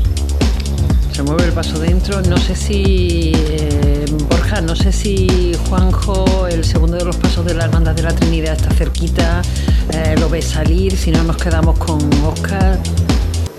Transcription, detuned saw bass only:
0.05 0.14 C#2 medium
0.17 0.26 C#2 loud
0.29 0.38 C#2 medium
0.53 0.62 C#2 medium
0.66 0.75 C#2 loud
0.78 0.87 C#2 medium
1.02 1.11 C#2 medium
1.14 1.23 C#2 loud
1.27 1.36 C#2 medium
1.51 1.60 C#2 medium
1.63 1.72 C#2 loud
1.75 1.84 D2 medium
2.00 2.09 C#2 medium
2.12 2.21 C#2 loud
2.24 2.33 C#2 loud
2.49 2.58 C#2 medium
2.61 2.70 C#2 loud
2.73 2.82 C#2 medium
2.98 3.06 C#2 medium
3.10 3.19 C#2 loud
3.22 3.31 C#2 medium
3.46 3.55 C#2 medium
3.58 3.67 C#2 loud
3.71 3.80 D2 loud
3.95 4.04 A1 medium
4.07 4.16 A1 loud
4.19 4.28 A1 medium
4.44 4.53 A1 medium
4.56 4.65 A1 loud
4.68 4.77 A1 medium
4.93 5.01 A1 medium
5.04 5.14 A1 loud
5.17 5.26 A1 medium
5.41 5.50 A1 medium
5.53 5.62 A1 loud
5.66 5.75 B1 loud
5.90 5.99 A1 medium
6.02 6.11 A1 loud
6.15 6.23 A1 loud
6.39 6.48 A1 medium
6.51 6.60 A1 loud
6.63 6.72 A1 medium
6.88 6.96 A1 medium
7.00 7.09 A1 loud
7.12 7.21 A1 medium
7.36 7.45 A1 medium
7.49 7.58 E1 loud
7.61 7.70 A2 medium
7.85 7.94 B1 medium
7.97 8.06 B1 loud
8.10 8.18 B1 medium
8.34 8.43 B1 medium
8.46 8.55 B1 loud
8.59 8.67 B1 medium
8.83 8.92 B1 medium
8.95 9.04 B1 loud
9.07 9.16 B1 loud
9.32 9.41 B1 medium
9.44 9.53 B1 loud
9.56 9.65 C#2 loud
9.80 9.89 B1 medium
9.92 10.02 B1 loud
10.05 10.14 B1 medium
10.29 10.38 B1 medium
10.41 10.50 B1 loud
10.54 10.62 B1 medium
10.78 10.87 B1 medium
10.90 10.99 B1 loud
11.02 11.11 B1 medium
11.27 11.36 B1 medium
11.39 11.48 B1 loud
11.51 11.60 C#2 medium
11.75 11.84 E2 medium
11.87 11.97 E2 loud
12.00 12.09 E2 medium
12.24 12.33 E2 medium
12.36 12.45 E2 loud
12.49 12.57 E2 medium
12.73 12.82 E2 medium
12.85 12.94 E2 loud
12.97 13.06 E2 medium
13.22 13.31 E2 medium
13.34 13.43 E2 loud

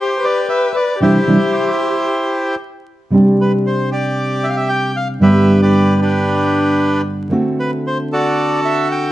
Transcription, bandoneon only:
0.00 0.72 G4 medium
0.00 0.25 C5 medium
0.25 0.48 D5 medium
0.49 0.76 E5 medium
0.76 1.00 D5 medium
1.02 2.55 E4 medium
1.02 2.55 G4 medium
1.02 2.55 C5 medium
3.41 3.52 B4 medium
3.67 3.90 C5 medium
3.92 4.92 G4 medium
3.92 4.46 D5 medium
4.44 4.49 E5 medium
4.49 4.56 F5 medium
4.57 4.69 E5 medium
4.69 4.96 G5 medium
4.96 5.08 F5 medium
5.22 5.61 G4 medium
5.22 5.61 B4 medium
5.22 5.59 E5 medium
5.62 6.01 G4 medium
5.62 6.00 B4 medium
5.62 5.98 D5 medium
6.02 7.01 D4 medium
6.02 7.02 G4 medium
6.02 7.01 B4 medium
7.60 7.71 B4 medium
7.87 7.98 C5 medium
8.13 9.11 F#4 medium
8.13 9.11 A4 medium
8.13 8.60 D5 medium
8.65 8.88 E5 medium
8.91 9.11 G5 medium

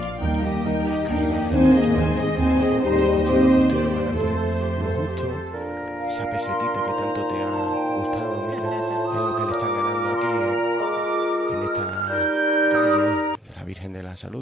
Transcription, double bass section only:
0.20 0.58 D#2 medium
0.65 1.02 D#2 soft
1.08 1.45 D#2 soft
1.51 1.88 D#2 medium
1.95 2.31 D#2 medium
2.38 2.74 D#2 medium
2.81 4.10 D#2 medium
4.15 5.30 F2 soft

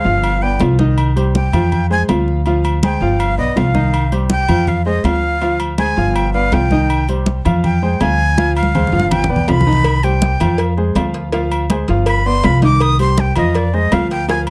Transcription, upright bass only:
0.05 0.56 G1 loud
0.60 1.47 C2 loud
1.52 2.04 F2 medium
2.08 2.95 D2 medium
3.00 3.35 G1 loud
3.37 3.55 B1 medium
3.56 4.43 C2 medium
4.48 5.00 F2 medium
5.04 5.91 D2 medium
5.97 6.48 G1 loud
6.52 7.39 C2 medium
7.45 7.96 F2 loud
8.00 8.87 D2 medium
8.92 9.27 G1 loud
9.29 9.46 B1 medium
9.48 10.34 C2 medium
10.40 10.92 F2 loud
10.95 11.82 D2 loud
11.88 12.40 G1 loud
12.44 13.30 C2 loud
13.36 13.88 F2 loud
13.91 14.50 D2 medium

